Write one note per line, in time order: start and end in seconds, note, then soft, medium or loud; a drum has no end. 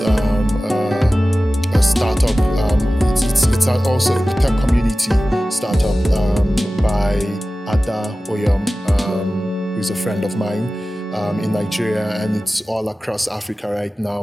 0.00 2.32 A3 medium
0.00 2.34 A3 medium
0.00 2.33 C#4 medium
0.00 5.69 C#4 medium
0.00 2.34 A4 medium
0.00 2.35 A4 medium
0.00 2.36 C#5 medium
0.07 0.51 F#1 loud
0.07 0.67 A3 medium
0.07 0.66 A4 medium
0.07 kick loud
0.18 cross-stick loud
0.18 closed hi-hat medium
0.49 0.59 G1 loud
0.49 closed hi-hat loud
0.70 0.86 F#3 medium
0.70 0.86 F#4 loud
0.70 closed hi-hat medium
0.91 1.07 G3 medium
0.91 1.07 G4 medium
1.02 1.45 F#2 loud
1.02 kick medium
1.12 1.52 A3 medium
1.12 1.51 A4 medium
1.12 closed hi-hat medium
1.33 closed hi-hat medium
1.43 1.61 C#2 loud
1.54 closed hi-hat medium
1.59 1.74 F#2 loud
1.75 1.97 A1 loud
1.75 1.91 G3 medium
1.75 1.91 G4 medium
1.75 kick loud
1.75 cross-stick medium
1.96 2.08 F#2 loud
1.96 2.12 F#3 medium
1.96 2.12 F#4 medium
1.96 snare loud
1.96 closed hi-hat medium
2.06 2.16 A1 loud
2.17 2.37 F#1 loud
2.17 kick loud
2.17 closed hi-hat loud
2.27 snare medium
2.35 2.60 F#1 loud
2.35 2.54 F#3 medium
2.35 5.68 A3 medium
2.35 5.70 A3 medium
2.35 5.69 C#4 medium
2.35 2.54 F#4 loud
2.35 5.70 A4 medium
2.35 kick loud
2.35 closed hi-hat medium
2.39 5.70 A4 medium
2.39 5.71 C#5 medium
2.59 2.69 A1 loud
2.59 2.99 G3 medium
2.59 2.98 G4 medium
2.69 2.92 F#1 loud
2.69 kick medium
2.69 closed hi-hat medium
2.80 closed hi-hat medium
2.90 3.00 C#2 loud
3.01 3.34 E1 loud
3.01 3.17 F#3 medium
3.01 3.17 F#4 medium
3.01 kick loud
3.01 closed hi-hat medium
3.22 3.38 G3 medium
3.22 3.38 G4 medium
3.22 snare loud
3.22 closed hi-hat medium
3.32 3.42 G1 loud
3.43 4.33 F#2 loud
3.43 4.02 A3 medium
3.43 4.02 A4 medium
3.43 kick loud
3.53 cross-stick loud
3.53 closed hi-hat medium
3.85 closed hi-hat loud
4.06 4.22 F#3 medium
4.06 4.21 F#4 medium
4.06 closed hi-hat medium
4.16 cross-stick medium
4.27 4.43 G3 medium
4.27 4.42 G4 medium
4.37 4.67 F#1 loud
4.37 kick medium
4.48 4.87 A3 medium
4.48 4.87 A4 medium
4.48 closed hi-hat medium
4.69 4.89 F#1 loud
4.69 kick medium
4.69 closed hi-hat medium
4.90 closed hi-hat medium
5.10 5.31 F#1 loud
5.10 5.27 G3 medium
5.10 5.26 G4 medium
5.10 kick loud
5.10 cross-stick medium
5.32 5.48 F#3 medium
5.32 5.47 F#4 medium
5.71 5.96 F#1 loud
5.71 9.04 F#3 medium
5.71 12.41 F#3 medium
5.71 12.41 C#4 medium
5.71 9.05 F#4 medium
5.71 12.41 A4 medium
5.71 kick loud
5.71 closed hi-hat medium
5.71 crash medium
5.75 9.06 A4 medium
5.75 9.07 C#5 medium
5.95 6.04 C#2 loud
6.05 6.27 F#1 loud
6.05 kick medium
6.05 closed hi-hat medium
6.16 closed hi-hat medium
6.26 6.36 A1 loud
6.36 6.57 F#1 loud
6.36 kick medium
6.36 closed hi-hat medium
6.58 snare loud
6.58 closed hi-hat medium
6.78 7.11 F#1 loud
6.78 kick loud
6.89 closed hi-hat medium
7.10 7.20 G1 loud
7.20 closed hi-hat loud
7.41 closed hi-hat medium
7.73 kick medium
7.83 closed hi-hat medium
8.04 closed hi-hat medium
8.25 closed hi-hat medium
8.46 kick medium
8.67 snare loud
8.67 closed hi-hat medium
8.88 kick loud
8.88 closed hi-hat loud
8.99 snare medium
9.06 12.39 F#3 medium
9.06 12.40 F#4 medium
9.10 12.41 A4 medium
9.10 12.42 C#5 medium